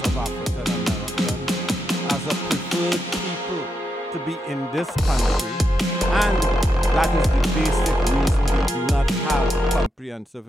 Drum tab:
CC |----------------|----------------|----------------|x---------------|
HH |x-x-x-x-x-x-x-x-|x-x-x-x-x-x-x-x-|----------------|x-x-x-x-x-x-x-x-|
SD |o-----o-o--o--o-|o-o-o-o-o-o-o-o-|----------------|--------o-------|
T1 |----------------|----------------|--------------o-|----------------|
T2 |----------------|----------------|---------------o|----------------|
BD |o---o---o---o---|o---o---o---o---|----------------|o-----o---------|

CC |----------------|----------------|
HH |x-x-x-x-x-x-x-x-|x-x-x-x-x-x-x-x-|
SD |--------o-------|--------o-------|
T1 |----------------|----------------|
T2 |----------------|----------------|
BD |o-----o---------|o-----o---------|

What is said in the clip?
of African Americans as a preferred people to be in this country. And that is the basic reason we do not have comprehensive